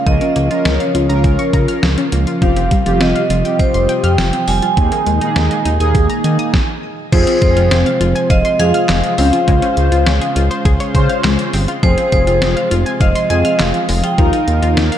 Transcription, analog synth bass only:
0.07 0.20 C#2 loud
0.36 0.49 C#2 loud
0.65 0.79 C#2 loud
0.95 1.08 C#2 loud
1.10 1.23 C#2 loud
1.24 1.38 C#2 loud
1.53 1.67 C#3 loud
1.83 1.96 C#2 loud
2.12 2.26 C#2 loud
2.42 2.55 F1 loud
2.57 2.70 F1 loud
2.86 2.99 F1 loud
3.01 3.14 F1 loud
3.30 3.44 F1 loud
3.74 3.88 F1 medium
4.04 4.17 F2 loud
4.18 4.32 F1 loud
4.48 4.61 F1 loud
4.77 4.91 D#2 loud
5.07 5.20 D#2 loud
5.36 5.49 D#2 loud
5.65 5.79 D#2 medium
5.80 5.94 D#2 loud
5.95 6.08 D#2 loud
6.24 6.38 D#3 loud
7.12 7.26 F1 loud
7.42 7.55 F1 loud
7.57 7.70 F1 loud
7.71 7.85 F1 loud
8.01 8.14 F1 loud
8.30 8.43 F1 loud
8.60 8.73 F2 loud
8.89 9.02 F1 loud
9.18 9.32 C#2 loud
9.48 9.61 C#2 loud
9.77 9.91 C#2 loud
9.92 10.05 C#2 loud
10.07 10.20 C#2 loud
10.36 10.49 C#2 loud
10.65 10.79 C#2 loud
10.95 11.08 C#3 loud
11.24 11.38 C#2 loud
11.54 11.67 G1 medium
11.83 11.96 F1 loud
12.12 12.26 F1 loud
12.27 12.41 F1 loud
12.42 12.55 F1 loud
12.71 12.85 F1 loud
13.01 13.14 F1 loud
13.30 13.44 F2 medium
13.60 13.73 F1 loud
13.89 14.02 F1 loud
14.18 14.32 D#2 loud
14.48 14.61 D#2 loud
14.62 14.76 D#2 loud
14.77 14.91 D#2 loud

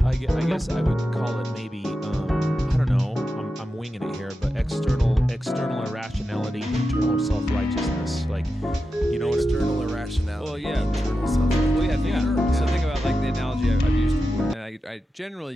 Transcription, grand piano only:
0.28 0.39 A#3 medium
0.28 0.39 D#4 medium
0.28 0.39 G#4 medium
0.28 0.39 B4 medium
0.70 0.85 G3 medium
0.70 0.86 C4 medium
0.70 0.86 F4 soft
0.70 0.86 A4 medium
0.86 1.12 G#3 medium
0.86 1.12 C#4 medium
0.86 1.12 F#4 medium
0.86 1.12 A#4 medium
1.15 1.53 G#3 medium
1.15 1.53 C#4 medium
1.15 1.53 F#4 medium
1.15 1.53 A#4 medium
1.84 2.27 D#3 medium
1.84 2.27 G#3 medium
1.84 2.27 C#4 medium
1.84 2.27 F#4 medium
2.28 2.67 D#3 medium
2.28 2.68 G#3 medium
2.28 2.68 C#4 medium
2.28 2.68 F#4 medium
3.15 3.53 D#3 medium
3.15 3.53 G#3 medium
3.15 3.54 C#4 medium
3.15 3.54 F#4 medium
4.00 4.11 D#3 medium
4.00 4.12 G#3 medium
4.00 4.12 C#4 soft
4.00 4.12 F#4 medium
4.71 5.13 D#3 medium
4.71 5.14 G#3 soft
4.71 5.14 C#4 medium
4.71 5.14 G#4 medium
5.46 5.84 C#3 medium
5.46 5.84 F#3 medium
5.46 5.84 B3 medium
5.46 5.84 E4 medium
6.32 6.42 C#3 medium
6.32 6.42 F#3 medium
6.32 6.42 B3 medium
6.32 6.42 D#4 medium
7.02 7.44 D#3 medium
7.02 7.44 G#3 medium
7.02 7.44 C#4 medium
7.02 7.45 D#4 medium
7.75 8.13 C#3 medium
7.75 8.14 F#3 medium
7.75 8.14 B3 medium
7.75 8.14 D#4 medium
8.62 8.72 D#3 medium
8.62 8.72 G#3 medium
8.62 8.73 C#4 medium
8.62 8.73 F4 medium
9.60 9.76 D#3 medium
9.60 9.76 G#3 medium
9.60 9.76 C#4 medium
9.60 9.76 F4 medium
10.64 11.02 D#3 medium
10.64 11.02 G#3 medium
10.64 11.02 C#4 medium
10.64 11.02 F4 medium
11.04 11.20 E3 medium
11.04 11.20 A3 medium
11.04 11.20 D4 medium
11.04 11.21 F#4 medium
11.22 11.47 D#3 medium
11.22 11.47 G#3 medium
11.22 11.47 C#4 medium
11.22 11.47 F4 medium
11.50 11.88 C#3 medium
11.50 11.88 F#3 medium
11.50 11.88 B3 medium
11.50 11.88 D#4 medium
12.36 12.74 D#3 medium
12.36 12.75 G#3 medium
12.36 12.75 C#4 medium
12.36 12.75 F4 medium
13.04 13.48 D#3 medium
13.04 13.48 G#3 medium
13.04 13.48 C#4 medium
13.04 13.48 F4 medium
14.38 14.53 C#3 medium
14.38 14.53 F#3 medium
14.38 14.53 B3 medium
14.38 14.53 D#4 medium

